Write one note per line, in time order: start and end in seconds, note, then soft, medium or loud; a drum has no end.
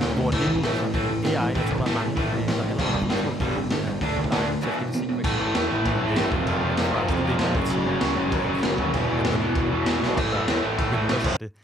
0.01 0.13 D2 loud
0.01 0.15 D3 medium
0.01 0.16 A3 medium
0.01 snare loud
0.01 open hi-hat medium
0.17 0.29 D2 medium
0.17 0.31 D3 medium
0.17 0.31 A3 medium
0.32 0.44 A1 medium
0.32 0.47 A2 medium
0.32 0.47 E3 medium
0.32 0.48 A3 medium
0.32 kick loud
0.32 crash loud
0.48 0.59 A1 medium
0.48 0.62 A2 medium
0.48 0.62 E3 medium
0.48 kick medium
0.55 kick loud
0.63 0.75 A1 medium
0.63 0.77 A2 medium
0.63 0.78 E3 medium
0.63 0.78 A3 loud
0.63 snare loud
0.63 open hi-hat medium
0.79 0.90 A1 medium
0.79 0.93 A2 medium
0.79 0.93 E3 medium
0.94 1.05 A1 medium
0.94 1.08 A2 medium
0.94 1.08 E3 medium
0.94 1.09 A3 loud
0.94 kick loud
0.94 open hi-hat medium
1.09 1.21 A1 medium
1.09 1.23 A2 medium
1.09 1.23 E3 medium
1.24 1.36 A1 loud
1.24 1.38 A2 medium
1.24 1.39 E3 medium
1.24 snare loud
1.24 open hi-hat medium
1.40 1.51 A1 loud
1.40 1.54 A2 medium
1.40 1.54 E3 medium
1.55 1.67 A1 loud
1.55 1.70 A2 medium
1.55 1.70 E3 loud
1.55 1.70 A3 medium
1.55 kick loud
1.55 open hi-hat medium
1.71 1.82 A1 medium
1.71 1.85 A2 medium
1.71 1.85 E3 medium
1.71 kick medium
1.78 kick medium
1.86 2.09 A1 loud
1.86 2.00 A2 loud
1.86 2.00 E3 medium
1.86 2.01 A3 loud
1.86 snare loud
1.86 open hi-hat medium
2.01 2.15 A2 medium
2.01 2.15 E3 medium
2.16 2.28 A1 loud
2.16 2.31 A2 loud
2.16 2.31 E3 medium
2.16 2.31 A3 medium
2.16 kick loud
2.16 open hi-hat medium
2.32 2.44 A1 medium
2.32 2.46 A2 medium
2.32 2.46 E3 medium
2.48 2.59 A1 loud
2.48 2.62 A2 medium
2.48 2.62 E3 medium
2.48 snare loud
2.48 open hi-hat medium
2.63 2.74 A1 loud
2.63 2.77 A2 medium
2.63 2.77 E3 medium
2.78 2.90 G1 medium
2.78 2.93 G2 medium
2.78 2.93 D3 loud
2.78 2.94 G3 loud
2.78 kick loud
2.78 crash loud
2.94 3.05 G1 medium
2.94 3.08 G2 medium
2.94 3.08 D3 medium
2.94 kick medium
3.02 kick medium
3.08 3.20 G1 medium
3.08 3.24 G2 medium
3.08 3.24 D3 loud
3.08 3.24 G3 loud
3.08 snare loud
3.08 open hi-hat medium
3.23 3.35 G1 medium
3.23 3.39 G2 medium
3.23 3.39 D3 medium
3.40 3.52 G1 loud
3.40 3.55 G2 medium
3.40 3.55 D3 medium
3.40 3.55 G3 loud
3.40 kick loud
3.40 open hi-hat medium
3.55 3.66 G1 medium
3.55 3.70 G2 medium
3.55 3.70 D3 medium
3.70 3.82 G1 loud
3.70 3.85 G2 medium
3.70 3.85 D3 medium
3.70 snare loud
3.70 open hi-hat medium
3.86 3.97 G1 medium
3.86 4.01 G2 medium
3.86 4.01 D3 medium
4.01 4.13 D2 loud
4.01 4.15 D3 loud
4.01 4.16 A3 medium
4.01 4.17 D4 loud
4.01 kick loud
4.01 open hi-hat medium
4.16 4.28 D2 medium
4.16 4.31 D3 medium
4.16 4.31 A3 medium
4.16 kick medium
4.24 kick loud
4.32 4.55 D2 medium
4.32 4.46 D3 loud
4.32 4.47 A3 loud
4.32 4.47 D4 loud
4.32 snare loud
4.32 open hi-hat medium
4.48 4.62 D3 medium
4.48 4.62 A3 medium
4.62 4.77 E2 loud
4.62 4.77 B2 loud
4.62 4.78 E3 loud
4.78 4.92 E2 medium
4.78 4.92 B2 medium
4.94 5.08 E2 medium
4.94 5.08 B2 medium
5.09 5.23 E2 medium
5.09 5.23 B2 medium
5.24 5.48 A1 loud
5.24 5.40 A2 medium
5.24 5.39 E3 loud
5.24 5.39 A3 loud
5.24 kick loud
5.24 crash loud
5.24 crash medium
5.40 5.54 A2 medium
5.40 5.55 E3 medium
5.40 5.56 A3 loud
5.55 5.67 E2 medium
5.55 5.71 A2 medium
5.55 5.70 E3 medium
5.55 5.70 A3 medium
5.55 snare loud
5.55 crash medium
5.71 5.83 A1 loud
5.71 5.85 A2 medium
5.71 5.85 E3 loud
5.71 5.87 A3 loud
5.85 5.98 A1 loud
5.85 6.01 A2 medium
5.85 6.01 E3 loud
5.85 6.01 A3 loud
5.85 kick loud
5.85 crash medium
6.01 6.13 A1 medium
6.01 6.16 A2 medium
6.01 6.16 E3 loud
6.01 6.18 A3 loud
6.16 6.29 A1 loud
6.16 6.31 A2 medium
6.16 6.32 E3 loud
6.16 8.98 A3 loud
6.16 snare loud
6.16 crash medium
6.32 6.44 F1 medium
6.32 6.48 F2 loud
6.32 6.47 C3 loud
6.32 6.47 F3 loud
6.32 kick loud
6.47 6.60 F1 medium
6.47 6.62 F2 medium
6.47 6.62 C3 loud
6.47 6.63 F3 loud
6.47 crash medium
6.63 6.75 F1 medium
6.63 6.77 F2 medium
6.63 6.76 C3 loud
6.63 6.76 F3 medium
6.77 6.90 F1 medium
6.77 6.92 F2 medium
6.77 6.93 C3 medium
6.77 6.93 F3 medium
6.77 snare loud
6.77 crash medium
6.93 7.05 F1 loud
6.93 7.08 F2 loud
6.93 7.08 C3 loud
6.93 7.08 F3 loud
7.08 7.21 F1 medium
7.08 7.23 F2 medium
7.08 7.23 C3 medium
7.08 7.24 F3 loud
7.08 kick loud
7.08 crash medium
7.24 7.36 F1 loud
7.24 7.39 F2 loud
7.24 7.39 C3 loud
7.24 7.38 F3 loud
7.39 7.51 F2 loud
7.39 7.54 F2 medium
7.39 7.54 C3 loud
7.39 7.54 F3 loud
7.39 snare loud
7.39 crash medium
7.54 7.67 F#1 medium
7.54 7.70 F#2 loud
7.54 7.69 C#3 loud
7.54 7.69 F#3 loud
7.54 kick loud
7.70 7.94 F#1 loud
7.70 7.85 F#2 loud
7.70 7.85 C#3 medium
7.70 7.86 F#3 loud
7.70 crash medium
7.87 8.01 F#2 medium
7.87 8.00 C#3 loud
7.87 8.00 F#3 loud
8.01 8.13 C#2 medium
8.01 8.15 F#2 medium
8.01 8.16 C#3 loud
8.01 8.16 F#3 loud
8.01 snare loud
8.01 crash medium
8.17 8.29 F#1 loud
8.17 8.31 F#2 loud
8.17 8.31 C#3 loud
8.17 8.31 F#3 loud
8.32 8.44 F#1 loud
8.32 8.46 F#2 medium
8.32 8.47 C#3 loud
8.32 8.47 F#3 loud
8.32 kick loud
8.32 crash medium
8.48 8.60 F#1 loud
8.48 8.63 F#2 loud
8.48 8.63 C#3 loud
8.48 8.62 F#3 loud
8.63 8.75 F#1 loud
8.63 8.78 F#2 medium
8.63 8.78 C#3 medium
8.63 8.78 F#3 loud
8.63 snare loud
8.63 crash medium
8.78 8.90 D#2 loud
8.78 8.93 F#2 medium
8.78 8.93 C#3 loud
8.78 8.94 F#3 loud
8.78 kick medium
8.94 9.06 E1 loud
8.94 9.09 E2 medium
8.94 9.08 B2 loud
8.94 9.09 E3 loud
8.94 kick loud
8.94 crash medium
9.09 9.22 E1 loud
9.09 9.24 E2 medium
9.09 9.24 B2 loud
9.09 9.25 E3 loud
9.25 9.37 E1 medium
9.25 9.40 E2 medium
9.25 9.40 B2 medium
9.25 9.39 E3 loud
9.25 snare loud
9.25 crash medium
9.41 9.53 E1 medium
9.41 9.55 E2 medium
9.41 9.55 B2 loud
9.41 9.56 E3 loud
9.55 9.67 E1 loud
9.55 9.70 E2 medium
9.55 9.70 B2 medium
9.55 9.69 E3 loud
9.55 kick loud
9.55 crash medium
9.71 9.83 E1 loud
9.71 9.85 E2 loud
9.71 9.85 B2 loud
9.71 9.86 E3 loud
9.86 10.01 E2 medium
9.86 9.99 E2 loud
9.86 10.00 B2 medium
9.86 10.00 E3 loud
9.86 snare loud
9.86 crash medium
10.01 10.14 B1 medium
10.01 10.16 E2 medium
10.01 10.16 B2 medium
10.01 10.16 E3 medium
10.01 snare medium
10.16 10.41 A1 loud
10.16 10.32 A2 loud
10.16 10.31 E3 loud
10.16 10.32 A3 loud
10.16 kick loud
10.16 crash loud
10.16 crash medium
10.32 10.46 A2 medium
10.32 10.46 E3 loud
10.32 10.47 A3 loud
10.47 10.60 E2 loud
10.47 10.63 A2 medium
10.47 10.62 E3 medium
10.47 10.62 A3 medium
10.47 snare loud
10.47 crash medium
10.63 10.75 A1 medium
10.63 10.76 A2 medium
10.63 10.77 E3 loud
10.63 10.78 A3 loud
10.78 10.91 A1 loud
10.78 10.93 A2 loud
10.78 10.92 E3 medium
10.78 10.93 A3 loud
10.78 kick loud
10.78 crash medium
10.93 11.06 A1 loud
10.93 11.08 A2 loud
10.93 11.08 E3 loud
10.93 11.09 A3 loud
11.09 11.22 A1 loud
11.09 11.24 A2 medium
11.09 11.24 E3 medium
11.09 11.37 A3 loud
11.09 snare loud
11.09 crash medium
11.24 11.36 F1 medium
11.24 11.37 F2 loud
11.24 11.37 C3 loud
11.24 11.37 F3 loud
11.24 kick loud
11.24 crash loud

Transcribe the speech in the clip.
Ja. Hvor lige nu, altså AI, jeg tror, der er mange, øh, der allerede har fået stor glæde ud af at, at lege med ChatGPT, for eksempel. Mm. Øh, alt fra studerende til, det ved jeg ikke, dem, der nu er ældre, der benytter sig af det.